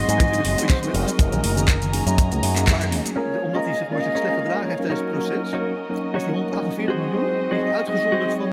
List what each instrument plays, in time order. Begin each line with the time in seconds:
Already playing: tine electric piano F#3 G#3 C4 D#4 G#4, violin section F#4 D#5 G#5 C6, flute D#5
0.08 picked electric bass G#2, closed hi-hat, high conga, shaker
0.20 kick, closed hi-hat, shaker
0.33 tine electric piano F#3 G#3 C4 D#4 G#4, closed hi-hat, muted conga, shaker
0.45 picked electric bass F#1, open hi-hat
0.58 tine electric piano F#3 G#3 C4 D#4 G#4, closed hi-hat, high conga, shaker
0.69 flute C5, kick, clap, closed hi-hat, shaker
0.82 tine electric piano F#3 G#3 C4 D#4 G#4, closed hi-hat, shaker
0.94 picked electric bass F#1, flute A#4, open hi-hat, muted conga
1.08 shaker
1.18 picked electric bass F#1, tine electric piano F#3 A#3 C#4 D#4 G#4, violin section G#5 A#5, kick, closed hi-hat, shaker
1.32 picked electric bass A#1, closed hi-hat, low conga, shaker
1.44 picked electric bass F#1, open hi-hat, high conga
1.56 tine electric piano F#3 A#3 C#4 D#4 G#4, closed hi-hat, low conga, shaker
1.68 kick, clap, closed hi-hat, shaker
1.82 closed hi-hat, low conga, shaker
1.93 tine electric piano F#3 A#3 C#4 D#4 G#4, open hi-hat
2.06 picked electric bass F#2, closed hi-hat, muted conga, high conga, shaker
2.18 kick, closed hi-hat, shaker
2.31 picked electric bass C#2, tine electric piano F#3 A#3 C#4 D#4 G#4, closed hi-hat, high conga, shaker
2.43 picked electric bass F#2, open hi-hat
2.56 tine electric piano F#3 A#3 C#4 D#4 G#4, clap, closed hi-hat, shaker
2.67 kick, clap, closed hi-hat, shaker
2.80 tine electric piano F#3 A#3 C#4 D#4 G#4, closed hi-hat, shaker
2.92 open hi-hat, muted conga
3.05 closed hi-hat, high conga, shaker
3.16 tine electric piano G#3 A#3 C#4 F4 A#4, clean electric guitar C#4 G#4 A#4, violin section C#4 G#4 A#4 F5, flute C#5
3.54 tine electric piano G#3 A#3 C#4 F4 A#4, clean electric guitar C#4 G#4 A#4, flute D#5
3.90 tine electric piano G#3 A#3 C#4 F4 A#4, flute D#5, muted clean electric guitar stroke
4.15 clean electric guitar C#4 G#4 A#4
4.29 tine electric piano G#3 A#3 C#4 F4 A#4
4.54 tine electric piano G#3 A#3 C#4 F4 A#4, muted clean electric guitar stroke
4.65 flute C#5
4.79 tine electric piano F#3 A#3 C#4 D#4 A#4
4.90 clean electric guitar D#4 F#4 C#5, violin section F#4 D#5, flute A#4
5.15 tine electric piano F#3 A#3 C#4 D#4 A#4
5.53 tine electric piano F#3 A#3 C#4 D#4 A#4, clean electric guitar D#4 F#4 C#5
5.89 tine electric piano F#3 A#3 C#4 D#4 A#4, muted clean electric guitar stroke
6.14 clean electric guitar D#4 F#4 C#5
6.28 tine electric piano F#3 A#3 C#4 D#4 A#4
6.52 tine electric piano F#3 A#3 C#4 D#4 A#4, muted clean electric guitar stroke
6.77 tine electric piano F#3 G#3 C4 D#4 G#4
6.88 violin section C4 G#4, clean electric guitar F#4 G#4 C5
7.14 tine electric piano F#3 G#3 C4 D#4 G#4, flute C5
7.51 tine electric piano F#3 G#3 C4 D#4 G#4, clean electric guitar F#4 G#4 C5, flute D#5
7.87 tine electric piano F#3 G#3 C4 D#4 G#4, flute D#5, muted clean electric guitar stroke
8.12 clean electric guitar F#4 G#4 C5
8.25 tine electric piano F#3 G#3 C4 D#4 G#4
8.32 flute D#5
8.38 flute C#5